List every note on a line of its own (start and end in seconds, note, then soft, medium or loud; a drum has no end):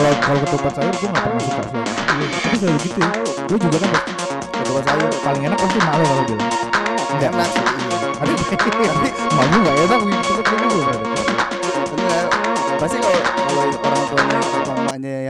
0.00 0.06 G#2 loud
0.00 2.55 F4 medium
0.00 2.56 C#5 medium
0.00 2.58 F5 medium
0.00 open hi-hat loud
0.12 0.25 A#2 loud
0.12 snare medium
0.12 closed hi-hat medium
0.23 0.27 A#3 medium
0.23 kick loud
0.23 clap loud
0.23 closed hi-hat medium
0.35 0.39 A#1 medium
0.35 snare medium
0.46 0.53 F3 medium
0.46 open hi-hat loud
0.58 0.68 C#3 medium
0.58 closed hi-hat medium
0.70 0.74 A#2 medium
0.70 kick loud
0.70 closed hi-hat medium
0.81 0.91 A#3 medium
0.81 snare medium
0.93 0.97 A#2 medium
0.93 open hi-hat loud
1.05 1.11 A#2 loud
1.05 kick medium
1.05 closed hi-hat medium
1.16 1.29 G#3 medium
1.16 kick loud
1.16 clap loud
1.16 closed hi-hat medium
1.28 1.41 A#3 loud
1.39 1.46 A#2 loud
1.39 open hi-hat loud
1.51 1.61 C#3 medium
1.51 snare soft
1.51 closed hi-hat medium
1.63 1.69 G#2 medium
1.63 kick loud
1.63 closed hi-hat soft
1.63 reverse cymbal medium
1.74 1.84 A#3 loud
1.86 1.92 G#2 loud
1.86 snare medium
1.86 open hi-hat loud
1.97 2.11 A#2 loud
1.97 kick medium
1.97 snare medium
1.97 clap soft
1.97 closed hi-hat medium
2.09 2.13 A#3 medium
2.09 kick loud
2.09 clap loud
2.09 closed hi-hat medium
2.09 high tom medium
2.21 2.25 A#1 medium
2.21 snare medium
2.21 high tom medium
2.33 2.39 F3 medium
2.33 open hi-hat loud
2.44 2.54 C#3 medium
2.44 closed hi-hat medium
2.44 mid tom medium
2.56 2.60 A#2 medium
2.56 14.91 A#2 medium
2.56 14.91 A#3 medium
2.56 14.91 F4 medium
2.56 6.27 C#5 medium
2.56 kick loud
2.56 closed hi-hat medium
2.56 crash loud
2.56 cabasa soft
2.67 2.77 A#3 loud
2.67 snare medium
2.67 closed hi-hat soft
2.79 2.83 A#2 medium
2.79 open hi-hat loud
2.79 cabasa medium
2.91 2.97 A#2 loud
2.91 14.91 C#5 medium
2.91 kick medium
2.91 closed hi-hat soft
2.91 cabasa soft
3.02 3.16 G#3 medium
3.02 kick loud
3.02 clap loud
3.02 closed hi-hat medium
3.02 cabasa soft
3.14 3.27 A#3 loud
3.14 finger snap medium
3.14 closed hi-hat soft
3.26 3.32 A#2 loud
3.26 open hi-hat loud
3.26 cabasa medium
3.37 3.47 C#3 medium
3.37 closed hi-hat soft
3.37 cabasa soft
3.49 3.55 G#2 medium
3.49 kick loud
3.49 closed hi-hat medium
3.49 cabasa soft
3.60 3.70 A#3 loud
3.60 closed hi-hat soft
3.72 3.79 G#2 loud
3.72 open hi-hat loud
3.72 cabasa medium
3.84 3.97 A#2 loud
3.84 finger snap medium
3.84 snare medium
3.84 cabasa soft
3.95 3.99 A#3 medium
3.95 kick loud
3.95 clap loud
3.95 closed hi-hat medium
3.95 cabasa soft
4.07 4.11 A#1 medium
4.07 snare medium
4.07 closed hi-hat soft
4.07 cabasa soft
4.17 4.25 F3 medium
4.17 7.92 A#5 medium
4.17 open hi-hat loud
4.17 cabasa medium
4.30 4.40 C#3 medium
4.30 closed hi-hat soft
4.30 cabasa soft
4.42 4.46 A#2 medium
4.42 kick loud
4.42 closed hi-hat medium
4.42 cabasa soft
4.54 4.63 A#3 loud
4.54 snare medium
4.54 closed hi-hat soft
4.65 4.69 A#2 medium
4.65 open hi-hat loud
4.65 cabasa medium
4.77 4.83 A#2 loud
4.77 kick medium
4.77 closed hi-hat soft
4.77 cabasa soft
4.88 5.02 G#3 medium
4.88 kick loud
4.88 clap loud
4.88 closed hi-hat medium
4.88 cabasa soft
5.00 5.13 A#3 loud
5.00 finger snap medium
5.00 closed hi-hat soft
5.12 5.18 A#2 loud
5.12 open hi-hat loud
5.12 cabasa medium
5.23 5.33 C#3 medium
5.23 closed hi-hat soft
5.23 cabasa soft
5.35 5.41 G#2 medium
5.35 kick loud
5.35 closed hi-hat medium
5.35 cabasa soft
5.46 5.56 A#3 loud
5.46 closed hi-hat soft
5.58 5.65 G#2 loud
5.58 open hi-hat loud
5.58 cabasa medium
5.70 5.83 A#2 loud
5.70 finger snap medium
5.70 kick medium
5.70 snare medium
5.70 closed hi-hat soft
5.70 cabasa soft
5.81 5.85 A#3 medium
5.81 kick loud
5.81 clap loud
5.81 closed hi-hat medium
5.81 cabasa soft
5.93 5.97 A#1 medium
5.93 snare medium
5.93 closed hi-hat soft
5.93 cabasa soft
6.05 6.11 F3 medium
6.05 open hi-hat loud
6.05 cabasa medium
6.16 6.26 C#3 medium
6.16 closed hi-hat soft
6.16 cabasa soft
6.28 6.32 A#2 medium
6.28 9.99 F5 medium
6.28 kick loud
6.28 closed hi-hat medium
6.28 cabasa soft
6.40 6.49 A#3 loud
6.40 snare medium
6.40 closed hi-hat soft
6.51 6.55 A#2 medium
6.51 open hi-hat loud
6.51 cabasa medium
6.63 6.69 A#2 loud
6.63 kick medium
6.63 cabasa soft
6.74 6.88 G#3 medium
6.74 kick loud
6.74 clap loud
6.74 closed hi-hat medium
6.74 cabasa soft
6.86 6.99 A#3 loud
6.86 finger snap medium
6.86 closed hi-hat soft
6.98 7.04 A#2 loud
6.98 open hi-hat loud
6.98 cabasa medium
7.09 7.19 C#3 medium
7.09 closed hi-hat soft
7.09 cabasa soft
7.21 7.27 G#2 medium
7.21 kick loud
7.21 closed hi-hat medium
7.21 cabasa soft
7.33 7.42 A#3 loud
7.33 closed hi-hat soft
7.44 7.51 G#2 loud
7.44 open hi-hat loud
7.44 cabasa medium
7.56 7.69 A#2 loud
7.56 finger snap medium
7.56 snare medium
7.56 cabasa soft
7.67 7.71 A#3 medium
7.67 kick loud
7.67 clap loud
7.67 closed hi-hat medium
7.67 cabasa soft
7.79 7.83 A#1 medium
7.79 snare medium
7.79 closed hi-hat soft
7.79 cabasa soft
7.89 7.97 F3 medium
7.89 11.64 C#6 medium
7.89 open hi-hat loud
7.89 cabasa medium
8.02 8.12 C#3 medium
8.02 cabasa soft
8.14 8.18 A#2 medium
8.14 kick loud
8.14 closed hi-hat medium
8.14 cabasa soft
8.26 8.35 A#3 loud
8.26 snare medium
8.26 closed hi-hat soft
8.37 8.41 A#2 medium
8.37 open hi-hat loud
8.37 cabasa medium
8.49 8.55 A#2 loud
8.49 kick medium
8.49 closed hi-hat soft
8.49 cabasa soft
8.60 8.74 G#3 medium
8.60 kick loud
8.60 clap loud
8.60 closed hi-hat medium
8.60 cabasa soft
8.72 8.85 A#3 loud
8.72 finger snap medium
8.72 closed hi-hat soft
8.84 8.90 A#2 loud
8.84 open hi-hat loud
8.84 cabasa medium
8.95 9.05 C#3 medium
8.95 closed hi-hat soft
8.95 cabasa soft
9.07 9.13 G#2 medium
9.07 kick loud
9.07 closed hi-hat medium
9.07 cabasa soft
9.19 9.28 A#3 loud
9.19 closed hi-hat soft
9.30 9.37 A#2 loud
9.30 open hi-hat loud
9.30 cabasa medium
9.42 9.55 A#3 medium
9.42 finger snap medium
9.42 kick medium
9.42 snare medium
9.42 clap soft
9.42 closed hi-hat soft
9.42 cabasa soft
9.53 9.60 A#2 medium
9.53 kick loud
9.53 clap loud
9.53 closed hi-hat medium
9.53 cabasa soft
9.65 9.69 A#2 medium
9.65 snare medium
9.65 closed hi-hat soft
9.65 cabasa soft
9.77 9.90 A#2 medium
9.77 open hi-hat loud
9.77 cabasa medium
9.88 9.92 C#4 loud
9.88 closed hi-hat soft
9.88 cabasa soft
10.00 10.04 A#2 medium
10.00 13.71 C#5 medium
10.00 kick loud
10.00 closed hi-hat medium
10.00 cabasa soft
10.12 10.21 A#3 loud
10.12 snare medium
10.12 closed hi-hat soft
10.23 10.27 A#2 medium
10.23 open hi-hat loud
10.23 cabasa medium
10.35 10.41 A#2 loud
10.35 kick medium
10.35 closed hi-hat soft
10.35 cabasa soft
10.46 10.60 G#3 medium
10.46 kick loud
10.46 clap loud
10.46 closed hi-hat medium
10.46 cabasa soft
10.58 10.71 A#3 loud
10.58 finger snap medium
10.58 closed hi-hat soft
10.70 10.76 A#2 loud
10.70 open hi-hat loud
10.70 cabasa medium
10.81 10.91 C#3 medium
10.81 closed hi-hat soft
10.81 cabasa soft
10.93 11.00 G#2 medium
10.93 kick loud
10.93 closed hi-hat medium
10.93 cabasa soft
11.05 11.14 A#3 loud
11.05 closed hi-hat soft
11.16 11.23 G#2 loud
11.16 open hi-hat loud
11.16 cabasa medium
11.28 11.41 A#2 loud
11.28 finger snap medium
11.28 snare medium
11.28 cabasa soft
11.39 11.43 A#3 medium
11.39 kick loud
11.39 clap loud
11.39 closed hi-hat medium
11.39 cabasa soft
11.51 11.55 A#1 medium
11.51 snare medium
11.51 closed hi-hat soft
11.51 cabasa soft
11.61 11.69 F3 medium
11.61 14.91 A#5 medium
11.61 open hi-hat loud
11.61 cabasa medium
11.74 11.84 C#3 medium
11.74 closed hi-hat soft
11.74 cabasa soft
11.86 11.90 A#2 medium
11.86 kick loud
11.86 closed hi-hat medium
11.86 cabasa soft
11.98 12.07 A#3 loud
11.98 snare medium
11.98 closed hi-hat soft
12.09 12.13 A#2 medium
12.09 open hi-hat loud
12.09 cabasa medium
12.21 12.27 A#2 loud
12.21 kick medium
12.21 closed hi-hat soft
12.21 cabasa soft
12.32 12.46 G#3 medium
12.32 kick loud
12.32 clap loud
12.32 closed hi-hat medium
12.32 cabasa soft
12.44 12.57 A#3 loud
12.44 finger snap medium
12.44 closed hi-hat soft
12.56 12.62 A#2 loud
12.56 open hi-hat loud
12.56 cabasa medium
12.68 12.77 C#3 medium
12.68 closed hi-hat soft
12.68 cabasa soft
12.79 12.86 G#2 medium
12.79 kick loud
12.79 closed hi-hat medium
12.79 cabasa soft
12.91 13.00 A#3 loud
12.91 closed hi-hat soft
13.02 13.09 G#2 loud
13.02 open hi-hat loud
13.02 cabasa medium
13.14 13.27 A#2 loud
13.14 finger snap medium
13.14 kick medium
13.14 snare medium
13.14 closed hi-hat soft
13.14 cabasa soft
13.25 13.29 A#3 medium
13.25 kick loud
13.25 clap loud
13.25 closed hi-hat medium
13.25 cabasa soft
13.37 13.41 A#1 medium
13.37 snare medium
13.37 closed hi-hat soft
13.37 cabasa soft
13.49 13.55 F3 medium
13.49 open hi-hat loud
13.49 cabasa medium
13.61 13.70 C#3 medium
13.61 closed hi-hat soft
13.61 cabasa soft
13.72 13.76 A#2 medium
13.72 14.91 D#5 medium
13.72 kick loud
13.72 closed hi-hat medium
13.72 cabasa soft
13.84 13.93 A#3 loud
13.84 snare medium
13.84 closed hi-hat soft
13.95 13.99 A#2 medium
13.95 open hi-hat loud
13.95 cabasa medium
14.07 14.13 A#2 loud
14.07 kick medium
14.07 closed hi-hat soft
14.07 cabasa soft
14.18 14.32 G#3 medium
14.18 kick loud
14.18 clap loud
14.18 closed hi-hat medium
14.18 cabasa soft
14.30 14.44 A#3 loud
14.30 finger snap medium
14.30 closed hi-hat soft
14.42 14.48 A#2 loud
14.42 open hi-hat loud
14.42 cabasa medium
14.54 14.63 C#3 medium
14.54 closed hi-hat soft
14.54 cabasa soft
14.65 14.72 G#2 medium
14.65 kick loud
14.65 closed hi-hat medium
14.65 cabasa soft
14.77 14.86 A#3 loud
14.77 closed hi-hat soft